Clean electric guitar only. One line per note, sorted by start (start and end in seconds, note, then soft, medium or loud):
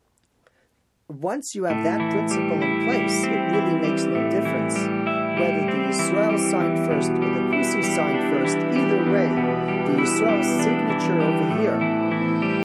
1.70 3.23 A2 soft
2.00 3.53 E3 soft
2.31 2.92 G3 soft
2.62 5.06 E4 soft
2.92 3.84 G3 soft
3.23 4.76 C4 soft
3.53 4.45 E3 soft
3.84 4.75 G3 soft
4.15 5.68 A2 soft
4.45 5.99 E3 soft
4.76 5.37 G3 soft
5.07 7.52 E4 soft
5.37 6.29 G3 soft
5.68 6.60 C4 soft
5.99 8.17 E3 soft
6.30 7.21 G3 soft
6.60 8.14 E2 soft
6.91 8.44 B2 soft
7.22 7.83 G3 soft
7.53 9.98 E4 soft
7.83 8.75 G3 soft
8.14 9.67 D4 soft
8.45 9.98 E3 soft
8.76 9.67 G3 soft
9.07 10.59 E2 soft
9.37 10.90 B2 soft
9.68 10.27 G3 soft
9.98 11.51 E4 soft
10.29 11.19 G3 soft
10.59 11.51 D4 soft
10.90 11.51 E3 soft
11.20 11.51 G3 soft
11.50 12.63 A2 soft
11.81 12.11 E3 soft
12.11 12.63 E3 soft
12.42 12.63 G3 soft